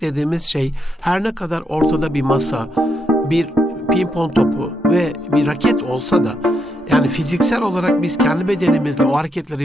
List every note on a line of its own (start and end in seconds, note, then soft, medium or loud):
1.81 2.25 A#3 medium
1.81 2.26 D#4 medium
1.81 2.26 G4 medium
2.29 2.73 A#3 medium
2.29 2.74 D#4 medium
2.29 2.74 G4 medium
2.77 3.06 A#3 medium
2.77 3.07 D#4 medium
2.77 3.07 G4 medium
3.09 3.24 A#3 loud
3.09 3.25 D#4 medium
3.09 3.25 G4 loud
3.57 3.72 A#3 medium
3.57 3.72 D#4 medium
3.57 3.73 G4 medium
3.89 4.04 A#3 medium
3.89 4.04 D#4 medium
3.89 4.05 G4 medium
4.36 4.81 A3 medium
4.36 4.81 D4 medium
4.36 4.81 F4 medium
4.85 5.29 A3 medium
4.85 5.29 D4 medium
4.85 5.29 F4 medium
5.32 5.62 A3 medium
5.32 5.62 D4 medium
5.32 5.62 F4 medium
5.64 5.80 A3 medium
5.64 5.80 D4 medium
5.64 5.80 F4 loud
6.12 6.28 A3 medium
6.12 6.28 D4 medium
6.12 6.28 F4 medium
6.44 6.60 A3 medium
6.44 6.60 D4 medium
6.44 6.60 F4 medium
6.92 7.36 A#3 medium
6.92 7.36 C4 medium
6.92 7.36 D4 medium
7.40 7.84 A#3 medium
7.40 7.84 C4 medium
7.40 7.84 D4 medium
7.88 8.17 A#3 medium
7.88 8.17 C4 medium
7.88 8.17 D4 medium
8.19 8.35 A#3 medium
8.19 8.35 C4 medium
8.19 8.35 D4 loud
8.67 8.83 A#3 medium
8.67 8.83 C4 medium
8.67 8.83 D4 medium
8.99 9.15 A#3 medium
8.99 9.15 C4 medium
8.99 9.15 D4 medium